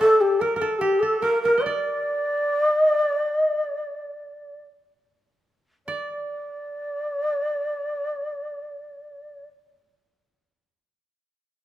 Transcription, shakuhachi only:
0.01 0.22 A4 loud
0.21 0.42 G4 medium
0.40 0.57 A#4 medium
0.57 0.74 A4 medium
0.57 0.62 A#4 medium
0.74 0.80 A4 medium
0.79 1.01 G4 medium
1.00 1.20 A4 medium
1.21 1.41 A#4 medium
1.42 1.64 A#4 medium
1.63 2.72 D5 medium
2.72 2.95 D#5 medium
2.95 3.32 D5 medium
3.32 3.55 D#5 medium
3.55 4.63 D5 medium
5.87 9.46 D5 medium

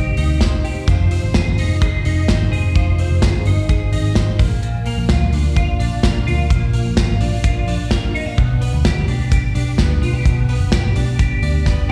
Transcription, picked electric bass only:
0.00 0.11 C2 medium
0.18 0.58 D2 medium
0.87 1.18 F1 medium
1.23 1.33 G#1 medium
1.35 1.55 G#1 medium
1.58 1.98 F1 medium
2.05 2.25 F1 medium
2.29 2.49 G#1 medium
2.51 2.72 F1 medium
2.76 3.05 F1 medium
3.10 3.20 F1 medium
3.23 3.42 G1 medium
3.46 3.85 G1 medium
3.92 4.32 G#1 medium
4.39 4.89 A#1 medium
4.98 5.08 A#1 medium
5.10 5.30 D2 medium
5.33 5.73 D2 medium
5.80 6.00 A#1 medium
6.03 6.23 A#1 medium
6.27 6.47 D2 medium
6.50 6.80 A#1 loud
6.86 6.96 A#1 medium
6.97 7.17 G#1 medium
7.21 7.61 A#1 medium
7.67 8.07 A#1 medium
8.38 8.68 B1 medium
8.73 8.83 D2 medium
8.85 9.05 D2 medium
9.08 9.48 B1 medium
9.55 9.75 B1 medium
9.79 9.99 D2 medium
10.02 10.22 B1 medium
10.25 10.55 B1 medium
10.60 10.70 G1 medium
10.73 10.92 B1 medium
10.96 11.36 B1 medium
11.43 11.82 D2 medium

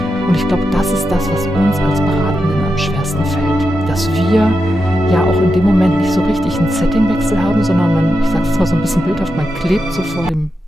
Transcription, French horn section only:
0.00 1.12 B3 medium
1.15 1.55 C#4 medium
1.55 2.33 D4 medium
3.15 3.92 D4 medium
3.96 4.78 E4 medium
4.78 5.63 F#4 medium
5.63 6.51 D4 medium
6.52 9.82 C#4 soft

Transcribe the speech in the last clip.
Und ich glaube, das ist das, was uns als Beratenden am schwersten fällt, dass wir ja auch in dem Moment nicht so richtig einen Settingwechsel haben, sondern man, ich sage es mal so ein bisschen bildhaft, man klebt so vor dem